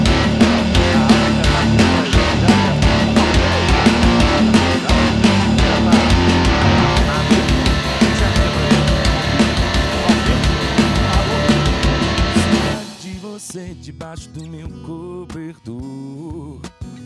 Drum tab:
CC |xxxxxxxx|xxxxxxxx|xxxxxxxx|xxxxxxxx|
HH |--------|--------|--------|--------|
SD |--o---o-|--o---o-|--o---o-|--o---o-|
T1 |--------|--------|--------|--------|
T2 |--------|--------|--------|--------|
FT |--------|--------|--------|--------|
BD |o---o---|o---o---|o--o-o-o|o---o---|

CC |xxxx----|--------|--------|--------|
HH |--------|oooooooo|oooooooo|oooooooo|
SD |--o-o---|--o---o-|--o---o-|--o---o-|
T1 |--------|--------|--------|--------|
T2 |------o-|--------|--------|--------|
FT |-------o|--------|--------|--------|
BD |o--o-o--|o--oo--o|o--oo--o|o--oo--o|

CC |--------|--------|
HH |oooo----|o-------|
SD |--o--o-o|o-------|
T1 |----o---|--------|
T2 |--------|--------|
FT |--------|--------|
BD |o--oo-o-|--------|